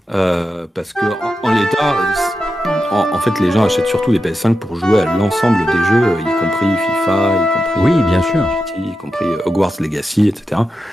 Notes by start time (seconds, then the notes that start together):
0.96 G4 G5
1.20 F4 F5
1.45 A4 A5
1.80 G4 G5
2.16 F4 F5
2.40 E4 E5
2.59 E5
2.65 D4 D5
3.12 D4 D5
3.48 C#4 C#5
3.61 B3 B4
4.82 F#4 F#5
5.06 E4 E5
5.31 A4 A5
5.67 G4 G5
6.02 F4 F5
6.25 E4 E5
9.13 D5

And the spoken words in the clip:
parce que en l'état, en, fait, les gens achètent surtout des PS5 pour jouer à l'ensemble des jeux, y compris FIFA, y compris oui, bien sûr. y compris Hogwarts Legacy, etc.